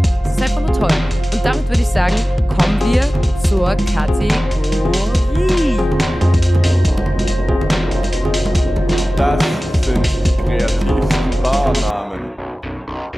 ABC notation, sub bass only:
X:1
M:4/4
L:1/8
Q:"Swing 16ths" 1/4=141
K:Fphr
V:1 name="Sub bass" clef=bass
F,,,2 F,,,3 F,,,3- | F,,, G,,,2 G,,,4 F,,, | F,,,2 F,,,3 F,,,3- | F,,, F,,,4 F,,3 |
F,,,2 F,,,3 F,,,3- | F,,, F,,,3 z2 G,,,2 | F,,,2 F,,,3 F,,,3 |]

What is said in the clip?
Es ist einfach nur toll. Und damit würde ich sagen, kommen wir zur Kategorie. Das sind die kreativsten Barnamen.